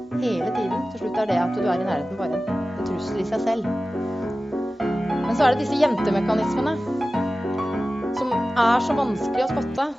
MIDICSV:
0, 0, Header, 1, 2, 480
1, 0, Start_track
1, 0, Key_signature, 6, "major"
1, 0, Tempo, 585938
1, 93, Time_signature, 2, 2, 24, 8
1, 8004, End_track
2, 0, Start_track
2, 0, Title_t, "Upright piano"
2, 0, Program_c, 0, 0
2, 92, Note_on_c, 0, 47, 74
2, 108, Note_on_c, 0, 62, 48
2, 236, Note_off_c, 0, 62, 0
2, 263, Control_c, 0, 64, 127
2, 297, Note_off_c, 0, 47, 0
2, 333, Note_on_c, 0, 78, 69
2, 335, Note_on_c, 0, 59, 41
2, 340, Note_on_c, 0, 62, 44
2, 342, Note_on_c, 0, 66, 46
2, 452, Note_on_c, 0, 80, 79
2, 453, Note_off_c, 0, 78, 0
2, 467, Note_off_c, 0, 59, 0
2, 470, Note_off_c, 0, 62, 0
2, 472, Note_off_c, 0, 66, 0
2, 573, Note_off_c, 0, 80, 0
2, 580, Note_on_c, 0, 82, 75
2, 584, Control_c, 0, 64, 0
2, 587, Note_on_c, 0, 42, 56
2, 786, Note_off_c, 0, 42, 0
2, 823, Note_on_c, 0, 59, 40
2, 824, Note_on_c, 0, 62, 44
2, 828, Note_on_c, 0, 66, 48
2, 936, Note_on_c, 0, 80, 75
2, 938, Note_off_c, 0, 82, 0
2, 953, Note_off_c, 0, 59, 0
2, 954, Note_off_c, 0, 62, 0
2, 956, Note_off_c, 0, 66, 0
2, 1055, Note_off_c, 0, 80, 0
2, 1057, Note_on_c, 0, 78, 76
2, 1062, Note_on_c, 0, 47, 78
2, 1077, Note_on_c, 0, 62, 52
2, 1203, Note_off_c, 0, 62, 0
2, 1209, Control_c, 0, 64, 127
2, 1263, Note_off_c, 0, 47, 0
2, 1296, Note_off_c, 0, 78, 0
2, 1296, Note_on_c, 0, 74, 73
2, 1302, Note_on_c, 0, 59, 47
2, 1305, Note_on_c, 0, 62, 41
2, 1306, Note_on_c, 0, 66, 50
2, 1416, Note_off_c, 0, 74, 0
2, 1424, Note_on_c, 0, 73, 71
2, 1432, Note_off_c, 0, 59, 0
2, 1434, Note_off_c, 0, 62, 0
2, 1435, Note_off_c, 0, 66, 0
2, 1537, Note_on_c, 0, 71, 66
2, 1539, Note_off_c, 0, 73, 0
2, 1541, Control_c, 0, 64, 0
2, 1541, Note_on_c, 0, 42, 58
2, 1743, Note_off_c, 0, 42, 0
2, 1784, Note_on_c, 0, 59, 51
2, 1787, Note_on_c, 0, 62, 41
2, 1795, Note_on_c, 0, 66, 48
2, 1896, Note_off_c, 0, 71, 0
2, 1907, Note_on_c, 0, 74, 75
2, 1914, Note_off_c, 0, 59, 0
2, 1916, Note_off_c, 0, 62, 0
2, 1922, Note_off_c, 0, 66, 0
2, 2022, Note_off_c, 0, 74, 0
2, 2025, Note_on_c, 0, 75, 73
2, 2030, Note_on_c, 0, 42, 83
2, 2045, Note_on_c, 0, 58, 55
2, 2167, Control_c, 0, 64, 127
2, 2170, Note_off_c, 0, 58, 0
2, 2229, Note_off_c, 0, 42, 0
2, 2276, Note_on_c, 0, 61, 40
2, 2277, Note_on_c, 0, 58, 48
2, 2285, Note_on_c, 0, 66, 47
2, 2403, Note_off_c, 0, 61, 0
2, 2404, Note_off_c, 0, 58, 0
2, 2410, Note_off_c, 0, 66, 0
2, 2503, Control_c, 0, 64, 0
2, 2516, Note_on_c, 0, 37, 65
2, 2712, Note_off_c, 0, 37, 0
2, 2751, Note_on_c, 0, 58, 47
2, 2753, Note_on_c, 0, 61, 50
2, 2756, Note_on_c, 0, 66, 50
2, 2879, Note_off_c, 0, 58, 0
2, 2880, Note_off_c, 0, 61, 0
2, 2883, Note_off_c, 0, 66, 0
2, 2984, Note_on_c, 0, 42, 81
2, 3001, Note_on_c, 0, 58, 52
2, 3126, Note_off_c, 0, 58, 0
2, 3133, Control_c, 0, 64, 127
2, 3184, Note_off_c, 0, 42, 0
2, 3221, Note_on_c, 0, 58, 40
2, 3225, Note_on_c, 0, 61, 48
2, 3231, Note_on_c, 0, 66, 53
2, 3351, Note_off_c, 0, 58, 0
2, 3354, Note_off_c, 0, 61, 0
2, 3358, Note_off_c, 0, 66, 0
2, 3457, Note_on_c, 0, 37, 62
2, 3465, Control_c, 0, 64, 0
2, 3660, Note_off_c, 0, 37, 0
2, 3699, Note_off_c, 0, 75, 0
2, 3702, Note_on_c, 0, 58, 47
2, 3704, Note_on_c, 0, 61, 55
2, 3707, Note_on_c, 0, 66, 53
2, 3832, Note_off_c, 0, 58, 0
2, 3833, Note_off_c, 0, 61, 0
2, 3835, Note_off_c, 0, 66, 0
2, 3930, Note_on_c, 0, 77, 83
2, 3932, Note_on_c, 0, 37, 84
2, 3949, Note_on_c, 0, 53, 55
2, 4073, Control_c, 0, 64, 127
2, 4077, Note_off_c, 0, 53, 0
2, 4137, Note_off_c, 0, 37, 0
2, 4172, Note_off_c, 0, 77, 0
2, 4174, Note_on_c, 0, 80, 75
2, 4177, Note_on_c, 0, 59, 43
2, 4183, Note_on_c, 0, 61, 50
2, 4187, Note_on_c, 0, 65, 46
2, 4290, Note_on_c, 0, 83, 81
2, 4293, Note_off_c, 0, 80, 0
2, 4308, Note_off_c, 0, 59, 0
2, 4312, Note_off_c, 0, 61, 0
2, 4315, Note_off_c, 0, 65, 0
2, 4411, Note_off_c, 0, 83, 0
2, 4414, Note_on_c, 0, 80, 77
2, 4419, Note_on_c, 0, 44, 67
2, 4422, Control_c, 0, 64, 0
2, 4620, Note_off_c, 0, 44, 0
2, 4646, Note_on_c, 0, 59, 46
2, 4650, Note_on_c, 0, 61, 46
2, 4656, Note_on_c, 0, 65, 60
2, 4773, Note_off_c, 0, 80, 0
2, 4779, Note_off_c, 0, 59, 0
2, 4780, Note_on_c, 0, 82, 91
2, 4783, Note_off_c, 0, 61, 0
2, 4787, Note_off_c, 0, 65, 0
2, 4896, Note_off_c, 0, 82, 0
2, 4896, Note_on_c, 0, 83, 92
2, 4901, Note_on_c, 0, 37, 91
2, 4919, Note_on_c, 0, 53, 59
2, 5043, Note_off_c, 0, 53, 0
2, 5063, Control_c, 0, 64, 127
2, 5101, Note_off_c, 0, 37, 0
2, 5141, Note_on_c, 0, 59, 48
2, 5142, Note_on_c, 0, 61, 49
2, 5148, Note_on_c, 0, 65, 56
2, 5254, Note_off_c, 0, 83, 0
2, 5258, Note_on_c, 0, 82, 84
2, 5270, Note_off_c, 0, 59, 0
2, 5271, Note_off_c, 0, 61, 0
2, 5275, Note_off_c, 0, 65, 0
2, 5374, Note_off_c, 0, 82, 0
2, 5378, Note_on_c, 0, 83, 73
2, 5380, Note_on_c, 0, 44, 65
2, 5382, Control_c, 0, 64, 0
2, 5580, Note_off_c, 0, 44, 0
2, 5620, Note_on_c, 0, 59, 53
2, 5624, Note_on_c, 0, 65, 53
2, 5625, Note_on_c, 0, 61, 52
2, 5733, Note_off_c, 0, 83, 0
2, 5742, Note_on_c, 0, 80, 86
2, 5749, Note_off_c, 0, 59, 0
2, 5752, Note_off_c, 0, 65, 0
2, 5753, Note_off_c, 0, 61, 0
2, 5846, Note_on_c, 0, 82, 94
2, 5849, Note_on_c, 0, 42, 97
2, 5856, Note_off_c, 0, 80, 0
2, 5866, Note_on_c, 0, 58, 67
2, 5992, Control_c, 0, 64, 127
2, 5993, Note_off_c, 0, 58, 0
2, 6053, Note_off_c, 0, 42, 0
2, 6091, Note_on_c, 0, 58, 46
2, 6095, Note_on_c, 0, 66, 57
2, 6096, Note_on_c, 0, 61, 44
2, 6207, Note_off_c, 0, 82, 0
2, 6212, Note_on_c, 0, 85, 90
2, 6222, Note_off_c, 0, 58, 0
2, 6225, Note_off_c, 0, 66, 0
2, 6226, Note_off_c, 0, 61, 0
2, 6333, Note_on_c, 0, 37, 72
2, 6338, Control_c, 0, 64, 0
2, 6534, Note_off_c, 0, 37, 0
2, 6571, Note_on_c, 0, 58, 51
2, 6575, Note_on_c, 0, 61, 50
2, 6580, Note_on_c, 0, 66, 61
2, 6689, Note_off_c, 0, 85, 0
2, 6690, Note_on_c, 0, 83, 102
2, 6702, Note_off_c, 0, 58, 0
2, 6705, Note_off_c, 0, 61, 0
2, 6709, Note_off_c, 0, 66, 0
2, 6809, Note_off_c, 0, 83, 0
2, 6811, Note_on_c, 0, 82, 102
2, 6816, Note_on_c, 0, 42, 82
2, 6831, Note_on_c, 0, 58, 57
2, 6957, Note_off_c, 0, 58, 0
2, 6964, Control_c, 0, 64, 127
2, 7017, Note_off_c, 0, 42, 0
2, 7056, Note_on_c, 0, 58, 44
2, 7059, Note_on_c, 0, 61, 49
2, 7063, Note_on_c, 0, 66, 50
2, 7160, Note_off_c, 0, 82, 0
2, 7173, Note_on_c, 0, 82, 83
2, 7186, Note_off_c, 0, 58, 0
2, 7188, Note_off_c, 0, 61, 0
2, 7191, Note_off_c, 0, 66, 0
2, 7291, Note_off_c, 0, 82, 0
2, 7291, Note_on_c, 0, 80, 76
2, 7293, Note_on_c, 0, 37, 72
2, 7299, Control_c, 0, 64, 0
2, 7495, Note_off_c, 0, 37, 0
2, 7538, Note_on_c, 0, 58, 53
2, 7540, Note_on_c, 0, 61, 57
2, 7542, Note_on_c, 0, 66, 54
2, 7651, Note_off_c, 0, 80, 0
2, 7658, Note_on_c, 0, 78, 80
2, 7668, Note_off_c, 0, 58, 0
2, 7670, Note_off_c, 0, 61, 0
2, 7670, Note_off_c, 0, 66, 0
2, 7774, Note_off_c, 0, 78, 0
2, 7777, Note_on_c, 0, 39, 92
2, 7793, Note_on_c, 0, 55, 57
2, 7918, Note_off_c, 0, 55, 0
2, 7930, Control_c, 0, 64, 127
2, 7978, Note_off_c, 0, 39, 0
2, 8004, End_track
0, 0, End_of_file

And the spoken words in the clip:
hele tiden. Til slutt er det at du er i nærheten bare en, en trussel i seg selv. Men så er det disse jentemekanismene som er så vanskelig å spotte.